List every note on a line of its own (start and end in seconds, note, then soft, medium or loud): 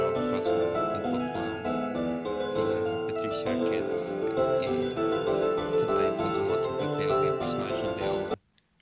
0.00 1.61 A3 medium
0.15 0.34 B2 medium
0.15 0.34 D4 medium
0.15 0.34 D5 loud
0.45 0.64 A2 medium
0.45 0.64 F4 medium
0.45 0.60 C5 medium
0.61 0.75 D5 medium
0.75 0.93 G#2 medium
0.75 3.42 E4 medium
0.75 0.93 E5 medium
1.04 1.23 B2 medium
1.04 1.19 F5 medium
1.20 1.35 G#5 loud
1.35 1.53 A2 medium
1.35 1.53 F5 medium
1.65 1.84 G#2 medium
1.65 4.33 B3 medium
1.65 1.84 E5 medium
1.95 2.14 E2 medium
1.95 2.14 D5 medium
2.25 2.44 G#2 medium
2.25 2.40 C5 medium
2.40 2.55 B4 medium
2.55 3.43 A2 medium
2.55 2.74 C5 medium
2.86 3.04 F5 medium
3.16 3.30 E5 medium
3.31 3.45 D5 medium
3.46 3.61 B2 medium
3.46 4.35 E4 medium
3.46 4.34 C5 medium
3.61 3.76 A2 medium
3.76 3.91 G2 medium
3.91 4.06 F2 medium
4.06 4.21 G2 medium
4.22 4.37 A2 medium
4.37 4.56 C3 medium
4.37 5.25 C4 medium
4.37 4.56 E4 medium
4.37 4.81 C5 medium
4.67 4.86 B2 medium
4.67 4.86 G4 medium
4.82 4.97 B4 medium
4.97 5.16 A2 medium
4.97 5.12 E4 medium
4.97 5.12 A4 medium
5.12 5.27 F4 medium
5.12 5.27 B4 medium
5.27 5.46 G2 medium
5.27 5.46 E4 medium
5.27 5.42 G4 medium
5.27 5.46 C5 medium
5.42 5.57 A4 medium
5.57 5.77 F2 medium
5.57 5.77 D4 medium
5.57 5.73 B4 medium
5.57 5.77 D5 medium
5.73 5.88 A4 medium
5.88 6.07 G2 medium
5.88 6.07 C4 medium
5.88 6.03 G4 medium
5.88 6.07 E5 medium
6.04 6.19 E4 medium
6.19 6.38 A2 medium
6.19 7.07 A3 medium
6.19 6.34 F4 medium
6.19 7.07 F5 medium
6.34 6.49 G4 medium
6.49 6.68 C3 medium
6.49 6.64 A4 medium
6.64 6.79 C5 medium
6.79 6.98 D3 medium
6.79 6.94 B4 medium
6.94 7.09 A4 medium
7.10 7.28 C3 medium
7.10 7.98 C4 medium
7.10 7.28 G4 medium
7.10 7.28 E5 medium
7.41 7.59 B2 medium
7.41 7.59 F4 medium
7.41 7.59 D5 medium
7.70 7.89 A2 medium
7.70 7.85 E4 medium
7.70 7.89 C5 medium
7.86 8.00 F4 medium
8.01 8.19 G2 medium
8.01 8.19 D4 medium
8.01 8.19 G4 medium
8.01 8.19 B4 medium
8.30 8.34 G2 medium
8.30 8.34 B3 medium
8.30 8.34 A4 medium
8.30 8.34 D5 medium